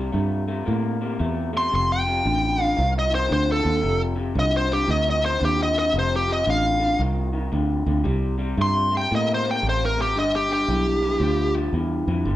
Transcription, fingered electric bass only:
0, 0, Header, 1, 2, 480
1, 0, Start_track
1, 0, Tempo, 527241
1, 1561, Time_signature, 4, 2, 24, 8
1, 11243, End_track
2, 0, Start_track
2, 0, Title_t, "Fingered electric bass"
2, 0, Program_c, 0, 33
2, 126, Note_on_c, 0, 43, 92
2, 570, Note_off_c, 0, 43, 0
2, 616, Note_on_c, 0, 45, 92
2, 1056, Note_off_c, 0, 45, 0
2, 1092, Note_on_c, 0, 40, 82
2, 1534, Note_off_c, 0, 40, 0
2, 1579, Note_on_c, 0, 29, 97
2, 2018, Note_off_c, 0, 29, 0
2, 2052, Note_on_c, 0, 33, 97
2, 2494, Note_off_c, 0, 33, 0
2, 2534, Note_on_c, 0, 36, 94
2, 2975, Note_off_c, 0, 36, 0
2, 3015, Note_on_c, 0, 38, 86
2, 3298, Note_off_c, 0, 38, 0
2, 3323, Note_on_c, 0, 39, 88
2, 3476, Note_off_c, 0, 39, 0
2, 3495, Note_on_c, 0, 29, 88
2, 3935, Note_off_c, 0, 29, 0
2, 3963, Note_on_c, 0, 36, 103
2, 4409, Note_off_c, 0, 36, 0
2, 4444, Note_on_c, 0, 38, 94
2, 4889, Note_off_c, 0, 38, 0
2, 4930, Note_on_c, 0, 39, 84
2, 5372, Note_off_c, 0, 39, 0
2, 5405, Note_on_c, 0, 29, 100
2, 5850, Note_off_c, 0, 29, 0
2, 5892, Note_on_c, 0, 33, 101
2, 6333, Note_off_c, 0, 33, 0
2, 6367, Note_on_c, 0, 36, 93
2, 6810, Note_off_c, 0, 36, 0
2, 6850, Note_on_c, 0, 38, 84
2, 7134, Note_off_c, 0, 38, 0
2, 7160, Note_on_c, 0, 38, 89
2, 7313, Note_off_c, 0, 38, 0
2, 7329, Note_on_c, 0, 36, 92
2, 7771, Note_off_c, 0, 36, 0
2, 7806, Note_on_c, 0, 43, 92
2, 8249, Note_off_c, 0, 43, 0
2, 8298, Note_on_c, 0, 45, 86
2, 8736, Note_off_c, 0, 45, 0
2, 8767, Note_on_c, 0, 33, 86
2, 9237, Note_off_c, 0, 33, 0
2, 9237, Note_on_c, 0, 31, 96
2, 9684, Note_off_c, 0, 31, 0
2, 9725, Note_on_c, 0, 35, 91
2, 10169, Note_off_c, 0, 35, 0
2, 10196, Note_on_c, 0, 38, 90
2, 10644, Note_off_c, 0, 38, 0
2, 10676, Note_on_c, 0, 40, 80
2, 10966, Note_off_c, 0, 40, 0
2, 10993, Note_on_c, 0, 41, 88
2, 11148, Note_off_c, 0, 41, 0
2, 11156, Note_on_c, 0, 31, 93
2, 11243, Note_off_c, 0, 31, 0
2, 11243, End_track
0, 0, End_of_file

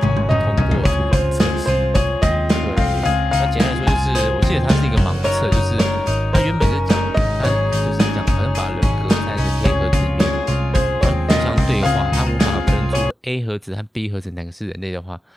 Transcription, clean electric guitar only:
0, 0, Header, 1, 2, 480
1, 0, Start_track
1, 0, Key_signature, -5, "major"
1, 0, Tempo, 550055
1, 743, Time_signature, 4, 2, 24, 8
1, 11436, End_track
2, 0, Start_track
2, 0, Title_t, "Clean electric guitar"
2, 0, Program_c, 0, 27
2, 0, Note_on_c, 0, 44, 92
2, 0, Note_on_c, 0, 63, 58
2, 0, Note_on_c, 0, 68, 71
2, 22, Note_on_c, 0, 61, 61
2, 254, Note_off_c, 0, 63, 0
2, 265, Note_on_c, 0, 63, 61
2, 499, Note_off_c, 0, 61, 0
2, 502, Note_on_c, 0, 61, 61
2, 741, Note_off_c, 0, 44, 0
2, 743, Note_off_c, 0, 68, 0
2, 747, Note_on_c, 0, 68, 75
2, 792, Note_off_c, 0, 63, 0
2, 984, Note_on_c, 0, 65, 57
2, 1215, Note_off_c, 0, 68, 0
2, 1225, Note_on_c, 0, 68, 76
2, 1458, Note_off_c, 0, 65, 0
2, 1468, Note_on_c, 0, 65, 56
2, 1693, Note_off_c, 0, 68, 0
2, 1703, Note_on_c, 0, 68, 66
2, 1940, Note_off_c, 0, 61, 0
2, 1944, Note_on_c, 0, 60, 70
2, 2172, Note_off_c, 0, 65, 0
2, 2182, Note_on_c, 0, 65, 68
2, 2412, Note_off_c, 0, 60, 0
2, 2422, Note_on_c, 0, 60, 69
2, 2656, Note_off_c, 0, 68, 0
2, 2667, Note_on_c, 0, 68, 78
2, 2898, Note_off_c, 0, 65, 0
2, 2901, Note_on_c, 0, 63, 65
2, 3022, Note_off_c, 0, 63, 0
2, 3022, Note_on_c, 0, 65, 52
2, 3129, Note_off_c, 0, 68, 0
2, 3140, Note_on_c, 0, 68, 71
2, 3369, Note_off_c, 0, 65, 0
2, 3380, Note_on_c, 0, 65, 57
2, 3608, Note_off_c, 0, 68, 0
2, 3618, Note_on_c, 0, 68, 67
2, 3846, Note_off_c, 0, 60, 0
2, 3857, Note_on_c, 0, 60, 60
2, 4086, Note_off_c, 0, 65, 0
2, 4096, Note_on_c, 0, 65, 69
2, 4333, Note_on_c, 0, 54, 82
2, 4388, Note_off_c, 0, 60, 0
2, 4388, Note_off_c, 0, 65, 0
2, 4389, Note_off_c, 0, 68, 0
2, 4573, Note_off_c, 0, 54, 0
2, 4577, Note_on_c, 0, 54, 97
2, 4582, Note_on_c, 0, 70, 80
2, 4814, Note_on_c, 0, 63, 60
2, 5046, Note_off_c, 0, 70, 0
2, 5057, Note_on_c, 0, 70, 77
2, 5293, Note_off_c, 0, 63, 0
2, 5296, Note_on_c, 0, 63, 62
2, 5525, Note_off_c, 0, 70, 0
2, 5535, Note_on_c, 0, 70, 77
2, 5772, Note_on_c, 0, 61, 66
2, 6010, Note_off_c, 0, 63, 0
2, 6014, Note_on_c, 0, 63, 76
2, 6254, Note_on_c, 0, 44, 92
2, 6307, Note_off_c, 0, 70, 0
2, 6485, Note_off_c, 0, 44, 0
2, 6494, Note_on_c, 0, 44, 95
2, 6501, Note_on_c, 0, 68, 69
2, 6521, Note_off_c, 0, 54, 0
2, 6733, Note_off_c, 0, 63, 0
2, 6736, Note_on_c, 0, 63, 65
2, 6762, Note_off_c, 0, 61, 0
2, 6972, Note_off_c, 0, 68, 0
2, 6976, Note_on_c, 0, 68, 79
2, 7207, Note_off_c, 0, 63, 0
2, 7218, Note_on_c, 0, 63, 62
2, 7457, Note_off_c, 0, 68, 0
2, 7461, Note_on_c, 0, 68, 69
2, 7699, Note_on_c, 0, 61, 63
2, 7930, Note_off_c, 0, 63, 0
2, 7940, Note_on_c, 0, 63, 64
2, 8177, Note_off_c, 0, 61, 0
2, 8180, Note_on_c, 0, 61, 61
2, 8419, Note_off_c, 0, 44, 0
2, 8422, Note_off_c, 0, 68, 0
2, 8426, Note_on_c, 0, 68, 81
2, 8470, Note_off_c, 0, 63, 0
2, 8665, Note_on_c, 0, 65, 61
2, 8895, Note_off_c, 0, 68, 0
2, 8906, Note_on_c, 0, 68, 76
2, 9132, Note_off_c, 0, 65, 0
2, 9142, Note_on_c, 0, 65, 64
2, 9369, Note_off_c, 0, 68, 0
2, 9380, Note_on_c, 0, 68, 77
2, 9619, Note_off_c, 0, 61, 0
2, 9623, Note_on_c, 0, 60, 66
2, 9851, Note_off_c, 0, 65, 0
2, 9861, Note_on_c, 0, 65, 72
2, 10091, Note_off_c, 0, 60, 0
2, 10102, Note_on_c, 0, 60, 66
2, 10336, Note_off_c, 0, 68, 0
2, 10347, Note_on_c, 0, 68, 75
2, 10577, Note_off_c, 0, 65, 0
2, 10580, Note_on_c, 0, 63, 59
2, 10703, Note_off_c, 0, 63, 0
2, 10703, Note_on_c, 0, 65, 51
2, 10807, Note_off_c, 0, 68, 0
2, 10817, Note_on_c, 0, 68, 67
2, 11049, Note_off_c, 0, 65, 0
2, 11059, Note_on_c, 0, 65, 64
2, 11285, Note_off_c, 0, 68, 0
2, 11296, Note_on_c, 0, 68, 75
2, 11436, Note_off_c, 0, 60, 0
2, 11436, Note_off_c, 0, 65, 0
2, 11436, Note_off_c, 0, 68, 0
2, 11436, End_track
0, 0, End_of_file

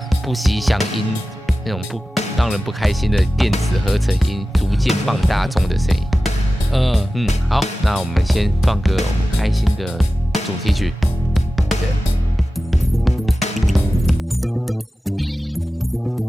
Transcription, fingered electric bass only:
0, 0, Header, 1, 2, 480
1, 0, Start_track
1, 0, Key_signature, 1, "minor"
1, 0, Tempo, 681818
1, 83, Time_signature, 4, 2, 24, 8
1, 9996, End_track
2, 0, Start_track
2, 0, Title_t, "Fingered electric bass"
2, 0, Program_c, 0, 33
2, 2004, Note_on_c, 0, 28, 101
2, 2397, Note_off_c, 0, 28, 0
2, 2397, Note_on_c, 0, 33, 87
2, 2666, Note_off_c, 0, 33, 0
2, 2725, Note_on_c, 0, 33, 82
2, 2922, Note_off_c, 0, 33, 0
2, 3204, Note_on_c, 0, 31, 87
2, 3401, Note_off_c, 0, 31, 0
2, 3685, Note_on_c, 0, 31, 89
2, 3807, Note_off_c, 0, 31, 0
2, 3924, Note_on_c, 0, 28, 105
2, 4244, Note_off_c, 0, 28, 0
2, 4316, Note_on_c, 0, 31, 87
2, 4586, Note_off_c, 0, 31, 0
2, 4644, Note_on_c, 0, 28, 86
2, 4841, Note_off_c, 0, 28, 0
2, 5124, Note_on_c, 0, 28, 92
2, 5321, Note_off_c, 0, 28, 0
2, 5750, Note_on_c, 0, 30, 87
2, 5825, Note_off_c, 0, 30, 0
2, 5843, Note_on_c, 0, 28, 99
2, 6163, Note_off_c, 0, 28, 0
2, 6236, Note_on_c, 0, 33, 88
2, 6506, Note_off_c, 0, 33, 0
2, 6565, Note_on_c, 0, 33, 96
2, 6761, Note_off_c, 0, 33, 0
2, 7043, Note_on_c, 0, 28, 78
2, 7240, Note_off_c, 0, 28, 0
2, 7524, Note_on_c, 0, 28, 94
2, 7647, Note_off_c, 0, 28, 0
2, 7763, Note_on_c, 0, 28, 112
2, 8083, Note_off_c, 0, 28, 0
2, 8156, Note_on_c, 0, 31, 86
2, 8426, Note_off_c, 0, 31, 0
2, 8485, Note_on_c, 0, 28, 98
2, 8681, Note_off_c, 0, 28, 0
2, 8963, Note_on_c, 0, 28, 91
2, 9160, Note_off_c, 0, 28, 0
2, 9593, Note_on_c, 0, 30, 92
2, 9667, Note_off_c, 0, 30, 0
2, 9683, Note_on_c, 0, 28, 114
2, 9996, Note_off_c, 0, 28, 0
2, 9996, End_track
0, 0, End_of_file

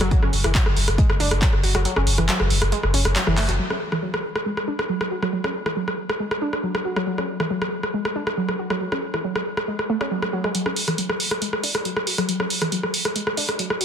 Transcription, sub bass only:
0, 0, Header, 1, 2, 480
1, 0, Start_track
1, 0, Tempo, 434783
1, 125, Time_signature, 4, 2, 24, 8
1, 15285, End_track
2, 0, Start_track
2, 0, Title_t, "Sub bass"
2, 0, Program_c, 0, 38
2, 9, Note_on_c, 0, 30, 87
2, 122, Note_off_c, 0, 30, 0
2, 249, Note_on_c, 0, 30, 76
2, 358, Note_off_c, 0, 30, 0
2, 365, Note_on_c, 0, 30, 103
2, 483, Note_off_c, 0, 30, 0
2, 490, Note_on_c, 0, 30, 85
2, 603, Note_off_c, 0, 30, 0
2, 730, Note_on_c, 0, 30, 79
2, 838, Note_off_c, 0, 30, 0
2, 845, Note_on_c, 0, 30, 103
2, 963, Note_off_c, 0, 30, 0
2, 970, Note_on_c, 0, 30, 85
2, 1083, Note_off_c, 0, 30, 0
2, 1210, Note_on_c, 0, 30, 78
2, 1319, Note_off_c, 0, 30, 0
2, 1325, Note_on_c, 0, 30, 101
2, 1443, Note_off_c, 0, 30, 0
2, 1450, Note_on_c, 0, 30, 84
2, 1563, Note_off_c, 0, 30, 0
2, 1689, Note_on_c, 0, 30, 76
2, 1798, Note_off_c, 0, 30, 0
2, 1805, Note_on_c, 0, 30, 97
2, 1922, Note_off_c, 0, 30, 0
2, 1929, Note_on_c, 0, 30, 86
2, 2043, Note_off_c, 0, 30, 0
2, 2169, Note_on_c, 0, 30, 77
2, 2278, Note_off_c, 0, 30, 0
2, 2284, Note_on_c, 0, 30, 100
2, 2402, Note_off_c, 0, 30, 0
2, 2409, Note_on_c, 0, 30, 86
2, 2522, Note_off_c, 0, 30, 0
2, 2649, Note_on_c, 0, 30, 81
2, 2758, Note_off_c, 0, 30, 0
2, 2765, Note_on_c, 0, 30, 104
2, 2883, Note_off_c, 0, 30, 0
2, 2889, Note_on_c, 0, 30, 86
2, 3003, Note_off_c, 0, 30, 0
2, 3129, Note_on_c, 0, 30, 77
2, 3239, Note_off_c, 0, 30, 0
2, 3245, Note_on_c, 0, 30, 99
2, 3363, Note_off_c, 0, 30, 0
2, 3369, Note_on_c, 0, 30, 83
2, 3483, Note_off_c, 0, 30, 0
2, 3609, Note_on_c, 0, 30, 75
2, 3718, Note_off_c, 0, 30, 0
2, 3725, Note_on_c, 0, 30, 99
2, 3842, Note_off_c, 0, 30, 0
2, 3849, Note_on_c, 0, 30, 84
2, 3963, Note_off_c, 0, 30, 0
2, 15285, End_track
0, 0, End_of_file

